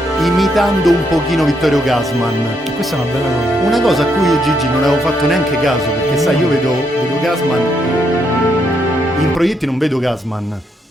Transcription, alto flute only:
X:1
M:3/4
L:1/8
Q:1/4=77
K:Dm
V:1 name="Alto flute"
A2 G3 z | z2 F2 A2 | D4 z2 | z E F A G2 |]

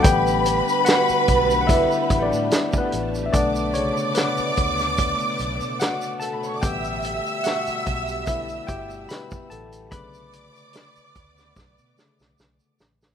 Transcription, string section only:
X:1
M:4/4
L:1/16
Q:"Swing 16ths" 1/4=73
K:Amix
V:1 name="String section"
[Bb]12- [Bb]2 z2 | [dd']12- [dd']3/2 z/2 [Aa]/2 [Bb]/2 [cc']/2 [dd']/2 | [ee']12- [ee']2 z2 | [dd']12- [dd']2 z2 |]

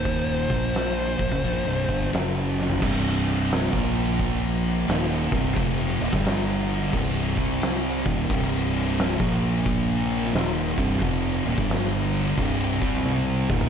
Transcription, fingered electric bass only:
X:1
M:4/4
L:1/16
Q:"Swing" 1/4=88
K:Cm
V:1 name="Fingered electric bass" clef=bass
E,,,2 B,,,4 B,,, ^F,,, B,,, C,,, G,,,2 F,,,4 | C,,,4- C,,, B,,,6- B,,, E,,,2 C,,,2 | F,,,2 E,,, G,,,4- G,,, C,,,2 C,,4 E,,,2 | C,,,4- C,,, B,,,6- B,,, E,,,2 C,,,2 |
F,,,2 E,,, G,,,4- G,,, C,,,2 C,,4 E,,,2 |]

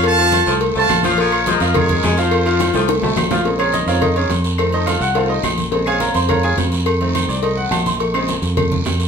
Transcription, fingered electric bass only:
X:1
M:4/4
L:1/8
Q:1/4=211
K:Bbm
V:1 name="Fingered electric bass" clef=bass
F,,3 C,,2 C,, B,,,2- | B,,,3 F,,3 F,,2- | F,,3 C,,2 C,, B,,,2- | B,,,3 F,,3 F,,2- |
F,,3 C,,3 B,,,2- | B,,,3 F,,3 F,,2- | F,,3 C,,3 B,,,2- | B,,,3 F,,3 F,,2 |]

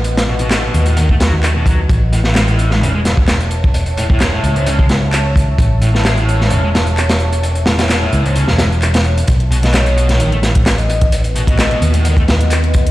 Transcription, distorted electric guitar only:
X:1
M:4/4
L:1/16
Q:1/4=130
K:Alyd
V:1 name="Distorted electric guitar" clef=bass
z2 B,, B,, A, B,,2 A,, D, A, F, z A, B,, F, z | z2 A,, A,, G, A,,2 G,, C, G, G,, z4 z | z2 A,, A,, G, A,,2 G,, C, G, G,, z4 z | z2 A,, A,, G, A,,2 G,, C, G, G,, z4 z |
z2 A,, A,, G, A,,2 G,, C, G, G,, z4 z | z2 B,, B,, A, B,,2 A,, D, A, A,, z4 z | z2 B,, B,, A, B,,2 A,, D, A, A,, z4 z |]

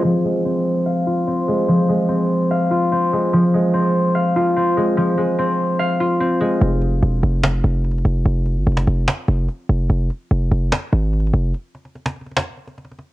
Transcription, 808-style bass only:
X:1
M:4/4
L:1/16
Q:1/4=146
K:Fm
V:1 name="808-style bass" clef=bass
z16 | z16 | z16 | z16 |
F,,,4 =E,,,2 F,,,4 F,,,4 F,,,2 | F,,,3 G,,, F,,,2 F,,,2 z2 F,,,2 z2 F,,,2 | F,,,2 z2 F,,,2 F,,,2 z2 A,,,4 F,,,2 | z16 |]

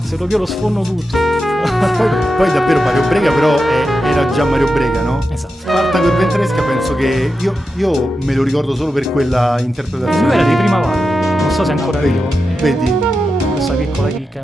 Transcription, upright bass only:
X:1
M:4/4
L:1/8
Q:"Swing" 1/4=220
K:Ebdor
V:1 name="Upright bass" clef=bass
G,,,3 z B,,,4 | E,,4 B,,,4 | E,,3 z B,,,3 D,, | E,,4 B,,,2 _F,,2 |
G,,,4 B,,,2 =D,,2 | E,,4 B,,,4 | E,,2 D,,2 B,,,3 _F,, | E,,4 B,,,4 |
E,,4 B,,3 z | G,,4 B,,3 _F,, | G,,4 E,,4 | G,,2 F,,2 E,,2 A,,2 |
G,,2 (3D,, C,, B,,, C,,2 A,,, z |]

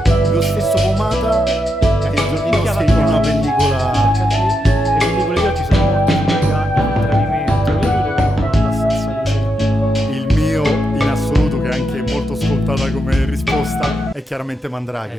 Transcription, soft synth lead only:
X:1
M:4/4
L:1/16
Q:"Swing 16ths" 1/4=85
K:A
V:1 name="Soft synth lead"
e12- e2 d e- | e3 g4- g a3 g3 =g2- | =g12 f3 e- | e4 c3 c6- c B2- |
B8- B2 z2 f3 e |]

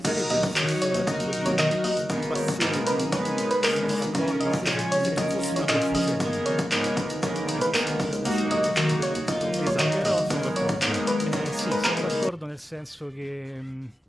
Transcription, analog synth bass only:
X:1
M:4/4
L:1/16
Q:1/4=117
K:G#dor
V:1 name="Analog synth bass" clef=bass
D,,2 D,,2 D,2 z D,, z D,, z D,, D, z D,, F,,, | G,,,2 G,,,2 G,,2 z G,,, A,,,2 z3 G,,, F,,, G,,, | A,,,2 A,,,2 A,,2 z A,,, z A,,, z A,,, A,, z A,,, F,,, | G,,,2 G,,,2 G,,2 z G,,, A,,,2 z3 G,,, B,,, C,, |
D,,2 D,,2 D,2 z D,, z D,, z D,, D, z D,, F,,, | G,,,2 G,,,2 G,,2 z G,,, A,,,2 z3 G,,, F,,, G,,, |]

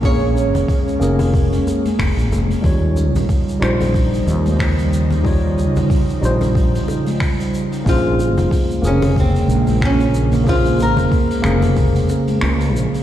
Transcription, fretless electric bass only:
X:1
M:4/4
L:1/16
Q:"Swing 16ths" 1/4=92
K:Bbdor
V:1 name="Fretless electric bass" clef=bass
B,,,3 F,,, z2 F,,,3 z3 F,,, B,,, F,,, z | E,,3 B,,, z2 B,,,3 z E,,6- | E,,3 B,,, z2 B,,,3 z6 z | B,,,3 F,,, z2 F,,,3 z B,,,6- |
B,,,3 F,,, z2 F,,,3 z3 D,,2 B,,, z |]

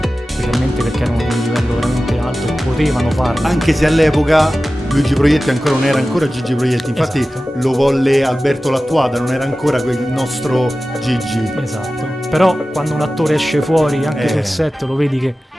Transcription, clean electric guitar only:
X:1
M:4/4
L:1/16
Q:"Swing 16ths" 1/4=117
K:Bm
V:1 name="Clean electric guitar"
[FAB]2 z [FAB] z3 [FAB] z [FAB] z2 [FAB]2 z2 | [GAd]2 z [GAd] z3 [GAd] z [GAd] z2 [GAd]2 z2 | [GAd]2 z [GAd] z3 [GAd] z [GAd] z2 [GAd]2 z2 | z2 [DABc]2 z [DABc] z4 [DABc] z4 z |
z2 [DABc]2 z [DABc] z4 [DABc] z4 z | z2 [DABc]2 z [DABc] z4 [DABc] z4 z | z2 [DABc]2 z [DABc] z4 [DABc] z4 z |]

